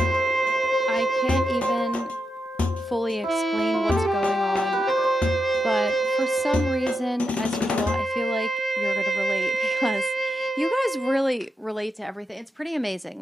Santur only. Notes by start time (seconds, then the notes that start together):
Already playing: E4 G4 A4
0.04 C5
0.12 C5
0.19 C5
0.26 C5
0.34 C5
0.42 C5
0.48 C5
0.56 C5
0.64 C5
0.72 C5
0.80 C5
0.85 C5
0.93 C5
1.00 C5
1.09 C5
1.16 C5
1.25 C5
1.33 C5
1.41 C5
1.46 C5
1.54 C5
1.62 C5
1.68 C5
1.78 C5
3.23 E4
3.74 F4
3.90 G4
4.05 G4
4.73 B4
4.90 C5
4.97 D5
5.04 C5
7.86 C5